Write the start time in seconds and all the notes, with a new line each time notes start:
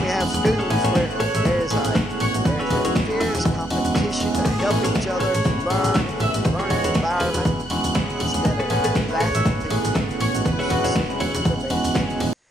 Already playing: G#3 B3 C#4 E4 F#4 G#4 E5 F#6
0.10 shaker
0.20 E1, open hi-hat, ride
0.34 E1 A3 B3 C#4 E4 G#4, closed hi-hat, shaker
0.45 A2 G#4, muted clean electric guitar stroke, kick, closed hi-hat, ride, shaker
0.59 C#4 G#4 A4 C#5, shaker
0.70 A1 A3 B3 C#4 E4 G#5, open hi-hat, ride
0.84 A1 C#4 G#4 A4 C#5, closed hi-hat, shaker
0.95 A2, kick, snare, closed hi-hat, ride, shaker
1.09 A3 B3 C#4 E4 B4 C#5, shaker
1.20 A1 C#4 G#4 A4 C#5, open hi-hat, ride
1.35 A1 E5, closed hi-hat, shaker
1.45 A2 A3 B3 C#4 E4 B4, kick, snare, closed hi-hat, ride, shaker
1.60 A1, shaker
1.70 A1 A3 B3 C#4 E4 G#4, open hi-hat, ride
1.85 A1, closed hi-hat, shaker
1.95 A2 A3 B3 C#4 E4 G#4 A4 C#5, kick, snare, closed hi-hat, ride, shaker
2.10 shaker
2.20 A1 C#5, open hi-hat, ride
2.34 A1 G#3 B3 C#4 E4 F#4, closed hi-hat, shaker
2.45 E2 B4, muted clean electric guitar stroke, kick, closed hi-hat, ride, shaker
2.59 E1 E4 F#4 G#4 C#5, shaker
2.70 E1 G#3 B3 C#4 E4 F#4, kick, open hi-hat, ride
2.85 E1 E4 F#4 G#4 C#5, closed hi-hat, shaker
2.95 E2, kick, snare, closed hi-hat, ride, shaker
3.10 G#3 B3 C#4 E4 B4, shaker
3.20 E1 E4 F#4 G#4 E5, open hi-hat, ride
3.34 E1, closed hi-hat, shaker
3.45 E2 G#3 B3 C#4 E4 B4, kick, closed hi-hat, ride, shaker
3.59 E1, shaker
3.70 E1 G#3 B3 C#4 E4 F#4, open hi-hat, ride
3.85 E1, open hi-hat, shaker
3.95 E2 B3 C#4 E4 F#4 G#4 C#5, kick, snare, closed hi-hat, ride, shaker
4.10 shaker
4.20 E1, open hi-hat, ride
4.34 E1 A3 B3 C#4 E4 G#4, closed hi-hat, shaker
4.45 A2 G#4 F#6, muted clean electric guitar stroke, kick, closed hi-hat, crash, ride, maracas, shaker
4.59 C#4 G#4 A4 C#5, maracas, shaker
4.70 A1 A3 B3 C#4 E4 G#5, open hi-hat, ride
4.84 A1 C#4 G#4 A4 C#5, closed hi-hat, shaker, maracas
4.95 A2, kick, snare, closed hi-hat, ride, maracas, shaker
5.09 A3 B3 C#4 E4 B4 C#5, maracas, shaker
5.20 A1 C#4 G#4 A4 C#5, open hi-hat, ride, high conga
5.34 A1, closed hi-hat, maracas, shaker
5.45 A2 A3 B3 C#4 E4 B4, kick, snare, closed hi-hat, ride, maracas, shaker
5.60 A1, maracas, shaker
5.69 A1 A3 B3 C#4 E4 G#4, open hi-hat, ride
5.84 A1, closed hi-hat, high conga, maracas, shaker
5.94 A2 A3 C#4 E4 G#4 A4 C#5, kick, snare, closed hi-hat, ride, maracas, shaker
6.08 high conga, maracas, shaker
6.20 A1 E5, open hi-hat, ride, low conga
6.34 A1 G#3 B3 C#4 E4 F#4, closed hi-hat, maracas, shaker
6.45 E2 C#5, muted clean electric guitar stroke, kick, closed hi-hat, ride, maracas, shaker
6.59 E1 E4 F#4 G#4 C#5, maracas, shaker
6.70 E1 G#3 B3 C#4 E4 F#4, kick, open hi-hat, ride
6.84 E1 E4 F#4 G#4 C#5, closed hi-hat, maracas, shaker
6.94 E2, kick, snare, closed hi-hat, ride, maracas, shaker
7.09 G#3 B3 C#4 E4 B4, shaker, maracas
7.20 E1 E4 F#4 G#4 B4, open hi-hat, ride, high conga
7.34 E1, closed hi-hat, maracas, shaker
7.45 E2 G#3 B3 C#4 E4 B4, kick, closed hi-hat, ride, shaker, maracas
7.60 E1, shaker, maracas
7.70 E1 G#3 B3 C#4 E4 F#4, open hi-hat, ride
7.84 E1, open hi-hat, high conga, maracas, shaker
7.94 E2 G#3 B3 C#4 E4 F#4 G#4 C#5, kick, snare, closed hi-hat, ride, shaker, maracas
8.10 high conga, shaker, maracas
8.20 E1, open hi-hat, ride, low conga
8.34 E1 A3 B3 C#4 E4 G#4, closed hi-hat, maracas, shaker
8.45 A2 G#4, muted clean electric guitar stroke, kick, closed hi-hat, ride, maracas, shaker
8.59 C#4 G#4 A4 B4, maracas, shaker
8.70 A1 A3 B3 C#4 E4 G#5, open hi-hat, ride
8.84 A1 C#4 G#4 A4 B4, closed hi-hat, maracas, shaker
8.95 A2, kick, snare, closed hi-hat, ride, maracas, shaker
9.08 A3 B3 C#4 E4 B4 C#5, maracas, shaker
9.19 A1 C#4 G#4 A4 C#5, open hi-hat, ride, high conga
9.35 A1 E5, closed hi-hat, maracas, shaker
9.45 A2 A3 B3 C#4 E4 B4, kick, snare, closed hi-hat, ride, maracas, shaker
9.60 A1, maracas, shaker
9.69 A1 A3 B3 C#4 E4 G#4, open hi-hat, ride
9.85 A1, closed hi-hat, high conga, maracas, shaker
9.94 A2 A3 B3 C#4 E4 G#4 A4 C#5, kick, snare, closed hi-hat, ride, maracas, shaker
10.09 high conga, maracas, shaker
10.20 A1 C#5, open hi-hat, ride, low conga
10.34 A1 G#3 B3 C#4 E4 F#4, closed hi-hat, shaker, maracas
10.45 E2 B4, muted clean electric guitar stroke, kick, closed hi-hat, ride, shaker, maracas
10.59 E1 E4 F#4 G#4 C#5, shaker, maracas
10.69 E1 G#3 B3 C#4 E4 F#4, kick, open hi-hat, ride
10.84 E1 E4 F#4 G#4 C#5, closed hi-hat, low conga, maracas, shaker
10.95 E2, kick, snare, closed hi-hat, ride, shaker, maracas
11.09 G#3 B3 C#4 E4 B4, maracas, shaker
11.20 E1 E4 F#4 G#4 C#5, open hi-hat, ride, high conga
11.35 E1, closed hi-hat, shaker, maracas
11.45 E2 G#3 B3 C#4 E4 B4, kick, closed hi-hat, ride, maracas, shaker
11.59 maracas, shaker
11.70 E1 G#3 B3 C#4 E4 F#4, open hi-hat, ride
11.84 E1, open hi-hat, high conga, maracas, shaker
11.95 E2 G#3 B3 C#4 E4 F#4 G#4 C#5, kick, snare, closed hi-hat, ride, maracas, shaker
12.09 high conga, maracas, shaker
12.20 E1, open hi-hat, ride, low conga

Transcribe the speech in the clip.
we have schools where there's a there's a fierce competition to help each other to learn in a learning environment instead of laughing at people who succeed and do their best?